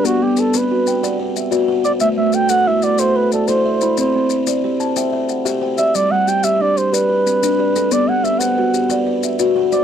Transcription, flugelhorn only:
\new Staff \with { instrumentName = "Flugelhorn" } { \time 12/8 \key b \phrygian \tempo 4. = 122 fis'8 g'8 a'8 b'2 r2 d''8 | e''8 e''8 g''8 fis''8 e''8 d''8 c''8 b'8 a'8 c''4. | c''4. r1 e''8 | d''8 fis''8 g''8 e''8 d''8 c''8 b'2. |
d''8 fis''8 e''8 fis''2 r2 d''8 | }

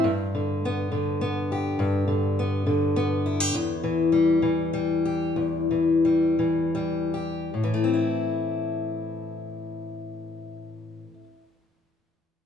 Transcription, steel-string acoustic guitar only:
\new Staff \with { instrumentName = "Steel-string acoustic guitar" } { \clef bass \time 3/4 \key a \minor \tempo 4 = 93 << { r4 b4 b8 g'8 | r4 b4 b8 e'16 g'16 | r4 g4 g8 g'8 | r4 g4 g8 g'8 |
<e a c' e'>2.~ | <e a c' e'>2. | } \\ { g,8 d4 d4. | g,8 d4 d4. | e,8 e4 e4. | e,8 e4 e4. |
a,2.~ | a,2. | } >> }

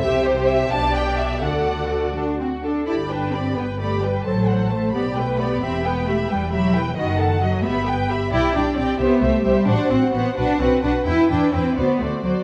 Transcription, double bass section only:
\new Staff \with { instrumentName = "Double bass section" } { \clef bass \time 6/8 \key g \major \tempo 4. = 87 c,4. b,,4. | d,2~ d,8 r8 | g,,4. g,,4. | a,,4. b,,4. |
e,,4. e,,4. | fis,,4. g,,4. | b,,8 b,,8 b,,8 c,8 c,8 c,8 | a,,8 a,,8 a,,8 b,,8 b,,8 b,,8 |
e,8 e,8 e,8 d,8 d,8 d,8 | }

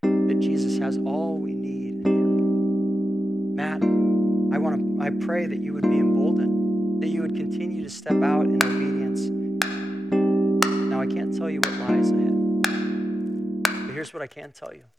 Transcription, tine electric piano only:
\new Staff \with { instrumentName = "Tine electric piano" } { \time 4/4 \key c \minor \tempo 4 = 119 <g c' ees' g'>1 | <g c' ees' g'>2.~ <g c' ees' g'>8 <g bes ees' f'>8~ | <g bes ees' f'>2.~ <g bes ees' f'>8 <g bes ees' f'>8~ | <g bes ees' f'>2.~ <g bes ees' f'>8 r8 |
<g c' ees' g'>1 | <g c' ees' g'>2.~ <g c' ees' g'>8 <g bes ees' f'>8~ | <g bes ees' f'>2.~ <g bes ees' f'>8 r8 | }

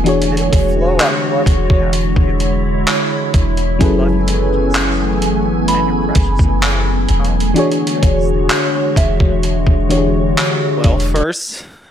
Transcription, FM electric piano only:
\new Staff \with { instrumentName = "FM electric piano" } { \time 4/4 \key e \mixolydian \tempo 4 = 64 <e d' fis' gis' cis''>1 | <fis cis' e' gis' a' b'>1 | <e d' fis' gis' cis''>2~ <e d' fis' gis' cis''>8 <e d' fis' g' gis' cis''>4. | }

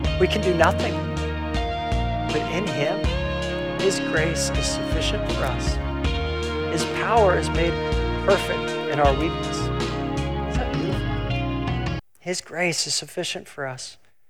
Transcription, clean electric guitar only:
\new Staff \with { instrumentName = "Clean electric guitar" } { \time 4/4 \key dis \minor \tempo 4 = 80 <dis eis'>8 ais8 dis'8 ais8 dis'8 ais8 eis'8 dis'8 | <eis eis'>8 gis8 cis'16 dis'16 gis8 dis'8 gis8 eis'8 dis'8 | <dis eis'>8 ais8 dis'8 ais8 dis'8 ais8 eis'8 dis'8 | <dis eis'>8 gis8 cis'8 gis8 b16 cis'16 gis8 eis'8 b16 cis'16 | }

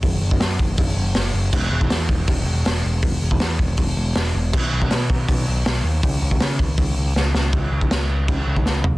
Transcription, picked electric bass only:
\new Staff \with { instrumentName = "Picked electric bass" } { \clef bass \time 4/4 \key cis \minor \tempo 4 = 160 fis,,8 fis,,8 fis,8 fis,,8 fis,,8 fis,,8 fis,,8 fis,,8 | e,,8 e,,8 e,8 e,,8 e,,8 e,,8 e,,8 e,,8 | e,,8 e,,8 e,8 e,,8 e,,8 e,,8 e,,8 e,,8 | b,,8 b,,8 b,8 b,,8 b,,8 b,,8 r8 dis,8 |
cis,8 cis,8 cis8 cis,8 cis,8 cis,8 cis,8 cis,8 | cis,8 cis,8 cis,4 cis,8 cis,8 cis,8 cis,8 | }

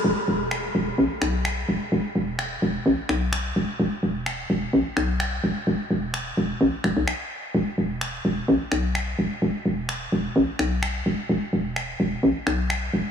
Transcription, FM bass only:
\new Staff \with { instrumentName = "FM bass" } { \clef bass \time 4/4 \key c \major \tempo 4 = 128 e,,16 r16 e,,4 e,,16 r16 a,,16 r16 b,,4 e,,16 r16 | e,,16 r16 e,,4 e,,16 r16 a,,16 r16 b,,4 e,,16 r16 | e,,16 r16 e,,4 e,,16 r16 a,,16 r16 b,,4 e,,16 r16 | e,,16 r16 e,,4 e,,16 r16 a,,16 r16 e,,16 b,,16 r4 |
e,,16 r16 e,,4 e,,16 r16 a,,16 r16 b,,4 e,,16 r16 | e,,16 r16 e,,4 e,,16 r16 a,,16 r16 b,,4 e,,16 r16 | e,,16 r16 e,,4 e,,16 r16 a,,16 r16 b,,4 e,,16 r16 | }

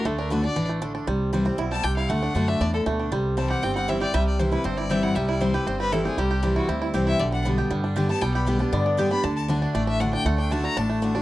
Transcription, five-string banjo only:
\new Staff \with { instrumentName = "Five-string banjo" } { \time 4/4 \key c \lydian \tempo 4 = 235 <a d'>8 d'8 d'8 d'8 d'8 a8 d'8 d'8 | g4 g8 c'8 e'8 g8 g'8 e'8 | a8 d'8 a8 d'8 d'8 d8 a8 d'8 | g4 g8 g'8 c'8 g8 e'8 g'8 |
g4 g8 e'8 c'8 e'8 g'8 e'8 | g8 e'8 g8 g'8 c'8 g8 e'8 g'8 | g8 g'8 g8 e'8 c'8 e'8 g'8 e'8 | d8 d'8 b8 g'8 g8 d'8 g'8 b8 |
g8 g'8 g8 d'8 b8 d'8 g'8 d'8 | d4 d'8 d'8 a8 d'8 d'8 d'8 | a8 d'8 a8 d8 d'8 a8 d'8 d'8 | }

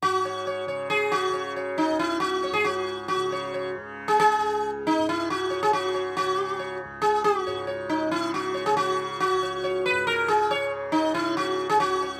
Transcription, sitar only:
\new Staff \with { instrumentName = "Sitar" } { \time 7/4 \tempo 4 = 138 << { r8 cis''8 cis''8 cis''8 r4 cis''8 cis''8 r4. cis''8 r4 | r8 cis''8 cis''8 r8. gis'16 gis'4~ gis'16 r4. r16 cis''8 r8 cis''8 | r4 cis''8 r4. cis''8 cis''8 r4. cis''8 r4 | r8 cis''8 cis''8 b'8 ais'8 gis'8 cis''8 r4 cis''8 r4 cis''8 cis''8 | } \\ { fis'4. r8 gis'8 fis'4 r8 dis'8 e'8 fis'8. gis'16 fis'4 | fis'4. r2 r8 dis'8 e'8 fis'8. gis'16 fis'4 | fis'4. r8 gis'8 fis'4 r8 dis'8 e'8 fis'8. gis'16 fis'4 | fis'4. r2 r8 dis'8 e'8 fis'8. gis'16 fis'4 | } >> }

